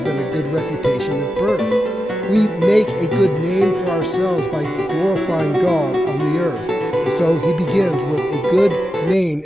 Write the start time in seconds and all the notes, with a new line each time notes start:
0.05 G3 G4
0.17 F#3
0.32 E3
0.45 D3
0.57 E3 A4
0.72 F#3
0.84 G3 B4
1.00 G4
1.11 A4
1.36 B4
1.48 C5
1.59 A3 D5
1.71 B4
1.85 G3 A4
2.09 F#3 F#4
2.23 G4
2.35 E3 A4
2.61 D3 B4
2.87 C3 A4
3.11 B2 G4
3.24 C3
3.36 D3
3.50 E3
3.61 F#3 F#4
3.74 E3
3.87 G4
4.01 E4
4.14 F#4
4.38 G4
4.53 E4
4.64 D3 F#4
4.78 G4
4.89 E3 F#4
5.16 F#3 E4
5.28 D4
5.39 G3 G4
5.54 F#4
5.67 E4
5.94 F#4
6.07 G4
6.19 D3 F#4
6.56 E3
6.69 F#3 A4
6.80 E3
6.93 D3 B4
7.06 G4
7.19 A4
7.43 B4
7.67 C3 E4 A4
7.81 G4
7.93 F#4
8.18 G4
8.33 A4
8.44 G3 B4
8.57 C5
8.70 F#3 B4
8.94 E3 A4
9.07 G4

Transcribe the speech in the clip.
than a good reputation at birth. We make a good name for ourselves by glorifying God on the earth. And so he begins with a good name